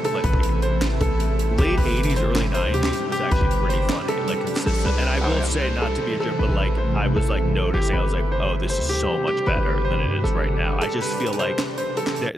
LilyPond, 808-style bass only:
\new Staff \with { instrumentName = "808-style bass" } { \clef bass \time 4/4 \key a \minor \tempo 4 = 156 r8 a,,16 a,,4.~ a,,16 a,,4. | g,,8 g,,2~ g,,16 d,8. r8 | r8 g,,16 g,,4~ g,,16 r2 | a,,8 c,2. r8 |
r8 a,,16 a,,4.~ a,,16 a,,4. | g,,8 g,,2~ g,,16 d,8. r8 | r8 g,,16 g,,4~ g,,16 g,8 g,,4. | r1 | }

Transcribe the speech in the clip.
like late 80s early 90s it was actually pretty funny like consistent and i Oh, will yeah. say not to be a jerk but like i was like noticing i was like oh this is so much better than it is right now i just feel like there,